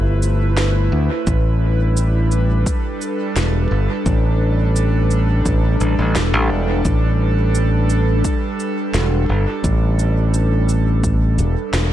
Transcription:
Already playing: fingered electric bass G1, analog synth pad A3 E4 B4 C5
0.22 shaker
0.57 snare, shaker
0.92 fingered electric bass D2
1.27 fingered electric bass A1, analog synth pad G3, kick, shaker
1.45 analog synth pad D4
1.97 shaker
2.32 shaker
2.37 analog synth pad A4
2.66 kick, shaker
3.01 shaker
3.36 fingered electric bass E1, snare, shaker
3.71 fingered electric bass G1
4.06 fingered electric bass A1, kick, shaker
4.76 shaker
5.11 shaker
5.46 fingered electric bass A1, kick, shaker
5.81 fingered electric bass A1, shaker
5.99 fingered electric bass A1
6.15 fingered electric bass E1, snare, shaker
6.33 fingered electric bass A1
6.50 fingered electric bass E1
6.85 fingered electric bass A1, kick, shaker
7.55 shaker
7.90 shaker
8.25 kick, shaker
8.60 shaker
8.94 fingered electric bass E1, snare, shaker
9.29 fingered electric bass G1
9.64 fingered electric bass A1, kick, shaker
9.99 shaker
10.34 shaker
10.69 shaker
11.04 kick, shaker
11.38 fingered electric bass E1, shaker
11.73 fingered electric bass E1, snare, shaker

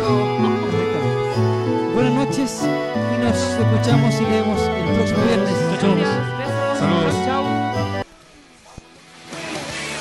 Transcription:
0.03 harpsichord D4 G#4
0.07 cello section B2, harpsichord B2, viola section B3, recorder G#4, violin section G#4 D6
0.39 harpsichord A2, cello section A2, recorder F#4
0.56 recorder G#4
0.71 harpsichord G#2, cello section G#2, recorder A4
1.02 harpsichord B2, cello section B2, recorder G#4
1.30 harpsichord C#4 E4 A4
1.35 cello section A2, harpsichord A2, recorder F#4, violin section A4 A5
1.66 harpsichord B2, cello section B2, recorder E4
1.98 harpsichord C#3, cello section C#3, viola section A3
2.30 cello section E3, harpsichord E3
2.58 harpsichord D4 F#4 B4, recorder E5
2.62 harpsichord D3, cello section D3, viola section B3, violin section F#4 B5
2.94 harpsichord A2, cello section A2, recorder D5
3.26 harpsichord F#2, cello section F#2, viola section B3, recorder D5
3.31 recorder C#5
3.58 harpsichord A2, cello section A2, recorder D5
3.85 harpsichord A3 E4 A4
3.90 harpsichord C#3, cello section C#3, viola section A3, violin section A4 C#6, recorder F5
3.95 recorder E5
4.22 harpsichord G2, cello section G2, recorder G5
4.54 harpsichord E2, cello section E2, viola section A3, violin section A4 C#6, recorder F#5
4.72 recorder E5
4.86 harpsichord G2, cello section G2, recorder D5
5.13 harpsichord B3 D4 G4
5.18 harpsichord B2, cello section B2, viola section B3, violin section G4 B5, recorder C#5
5.51 harpsichord A2, cello section A2, recorder B4
5.82 cello section G2, harpsichord G2, violin section G4 B5, recorder A4
6.15 cello section B2, harpsichord B2, recorder B4
6.45 cello section A2, harpsichord A2 C#4 F#4, viola section C#4, violin section F#4, recorder C#5
6.79 cello section G2, harpsichord G2, recorder E5
7.12 cello section F#2, harpsichord F#2, viola section A3, recorder F#5
7.29 recorder G5
7.43 cello section A2, harpsichord A2, recorder F#5
7.72 cello section G2, harpsichord B3 D4 G4, recorder E5
7.76 harpsichord G2, viola section B3, violin section G4
7.93 recorder D5

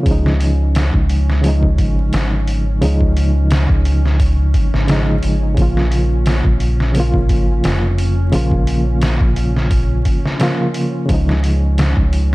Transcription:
Already playing: synth drone C#4
0.03 fingered electric bass C#2, reed electric piano C#3 F3, kick, open hi-hat
0.08 reed electric piano G#3 D#4
0.26 snare
0.40 open hi-hat
0.75 snare, open hi-hat
0.94 fingered electric bass C#2, kick
1.09 open hi-hat
1.30 snare
1.41 reed electric piano C#3 F3, open hi-hat
1.46 reed electric piano G#3 D#4
1.63 kick
1.78 fingered electric bass G#1, kick, open hi-hat
2.13 fingered electric bass G#1, snare, open hi-hat
2.47 open hi-hat
2.81 fingered electric bass C#2, reed electric piano C#3 F3 G#3 D#4, open hi-hat
3.01 kick
3.17 open hi-hat
3.51 snare, open hi-hat
3.70 fingered electric bass C#2, kick
3.85 open hi-hat
4.05 snare
4.20 kick, open hi-hat
4.54 fingered electric bass G#1, kick, open hi-hat
4.74 fingered electric bass G#1, snare
4.88 reed electric piano C#3 F3 G#3 D#4, snare, open hi-hat
5.23 fingered electric bass G#1, open hi-hat
5.54 fingered electric bass A#1, reed electric piano C#3 F3, kick, open hi-hat
5.59 reed electric piano A#3 F4
5.77 snare
5.92 open hi-hat
6.26 snare, open hi-hat
6.45 fingered electric bass A#1, kick
6.60 open hi-hat
6.80 snare
6.92 reed electric piano C#3 F3, open hi-hat
6.97 reed electric piano A#3 F4
7.14 kick
7.29 fingered electric bass G#1, kick, open hi-hat
7.64 fingered electric bass F1, snare, open hi-hat
7.98 open hi-hat
8.32 fingered electric bass A#1, reed electric piano C#3 F3 A#3 F4, open hi-hat
8.52 kick
8.67 open hi-hat
9.02 snare, open hi-hat
9.21 fingered electric bass A#1, kick
9.36 open hi-hat
9.56 snare
9.71 kick, open hi-hat
10.05 kick, open hi-hat
10.25 snare
10.39 reed electric piano C#3 F3 A#3 F4, snare, open hi-hat
10.74 open hi-hat
11.06 fingered electric bass C#2, reed electric piano C#3 F3, kick, open hi-hat
11.11 reed electric piano G#3 D#4
11.29 snare
11.44 open hi-hat
11.78 snare, open hi-hat
11.97 fingered electric bass C#2, kick
12.13 open hi-hat

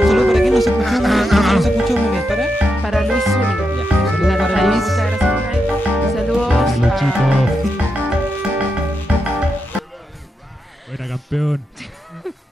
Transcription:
Already playing: clarinet C5
0.02 analog synth bass A1, accordion A3 D4 F#4, bombo low, bombo rim, high conga, short guiro
0.18 clarinet C5, short guiro
0.34 analog synth bass G1, clarinet D5, bombo low, cowbell, high conga, long guiro
0.50 accordion A#3 D4 G4, clarinet A#4
0.66 analog synth bass D2, accordion A#3 D4 G4, bombo rim, high conga, short guiro
0.83 clarinet A4, short guiro
0.99 analog synth bass A#1, clarinet G4, cowbell, high conga, long guiro
1.15 high timbale
1.26 high timbale
1.31 analog synth bass D2, accordion A#3 D4 G4, bombo low, bombo rim, high conga, low conga, short guiro
1.37 low timbale
1.48 clarinet A#4, low timbale, short guiro
1.64 analog synth bass G1, clarinet A#4, bombo low, cowbell, high conga, long guiro
1.80 accordion A#3 D4 G4, bombo rim
1.96 analog synth bass D2, accordion A#3 D4 G4, bombo rim, high conga, short guiro
2.12 clarinet C5, short guiro
2.28 analog synth bass A#1, clarinet D5, cowbell, high conga, long guiro
2.61 analog synth bass D2, accordion A#3 D4 A#4, bombo low, bombo rim, high conga, short guiro
2.77 short guiro
2.93 analog synth bass C2, clarinet D#5, bombo low, cowbell, high conga, long guiro
3.09 accordion C4 D#4 G4, clarinet C5, bombo rim
3.26 analog synth bass G2, accordion C4 D#4 G4, bombo rim, high conga, short guiro
3.42 clarinet A4, short guiro
3.58 analog synth bass D#2, clarinet G4, cowbell, high conga, long guiro
3.91 analog synth bass G2, accordion C4 D#4 G4, bombo low, bombo rim, high conga, low conga, short guiro
4.07 clarinet A4, short guiro
4.23 analog synth bass D2, bombo low, cowbell, high conga, long guiro
4.39 accordion A3 D4 F#4, bombo rim
4.55 analog synth bass A1, accordion A3 D4 F#4, bombo rim, high conga, short guiro
4.71 clarinet A4, short guiro
4.88 analog synth bass F#2, cowbell, high conga, long guiro
5.05 clarinet C5
5.20 analog synth bass A1, accordion A3 D4 F#4, bombo low, bombo rim, high conga, low timbale, short guiro
5.36 short guiro
5.53 analog synth bass G1, clarinet A#4, bombo low, cowbell, high conga, long guiro
5.69 accordion A#3 D4 G4, bombo rim
5.85 analog synth bass D2, accordion A#3 D4 G4, bombo rim, high conga, short guiro
6.01 low conga, short guiro
6.17 analog synth bass A#1, cowbell, high conga, long guiro
6.34 high conga, high timbale
6.50 analog synth bass D2, accordion A#3 D4 G4, bombo low, bombo rim, short guiro
6.66 low conga, low timbale, short guiro
6.82 analog synth bass G1, clarinet G5, bombo low, bombo rim, cowbell, high conga, long guiro
6.99 clarinet F5
7.14 accordion A#3 D4 G4, clarinet D5, bombo rim, high conga, short guiro
7.31 clarinet C5, bombo rim, high conga, short guiro
7.47 analog synth bass D2, clarinet A#4, bombo rim, cowbell, high conga, low conga, long guiro
7.63 clarinet G4, high conga
7.80 analog synth bass A#1, accordion A#3 D4 A#4, clarinet F4, bombo low, bombo rim, high conga, short guiro
7.96 accordion A#3 D4 G4, clarinet D4, bombo rim, short guiro
8.11 analog synth bass G1, clarinet G4, bombo low, bombo rim, cowbell, high conga, long guiro
8.44 accordion A#3 D4 G4, bombo rim, high conga, short guiro
8.61 bombo rim, high conga, short guiro
8.77 analog synth bass D2, bombo rim, cowbell, high conga, low conga, long guiro
9.10 analog synth bass A#1, accordion A#3 D4 G4, bombo low, bombo rim, high conga, low conga, low timbale, short guiro
9.25 accordion A#3 D4 G4, bombo rim, short guiro
9.42 analog synth bass F1, bombo low, bombo rim, cowbell, high conga, long guiro
9.74 accordion C4 F4 A4, bombo rim, high conga, short guiro

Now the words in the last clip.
Un saludo para quien no se escuchó muy bien. no se escuchó muy bien. ¿Para? para Luis Zúñiga, Ya, que me saludo invita al para. Luis. Muchas gracias para él. Uh. Saludos Buena, a... Luchito. Buena, campeón.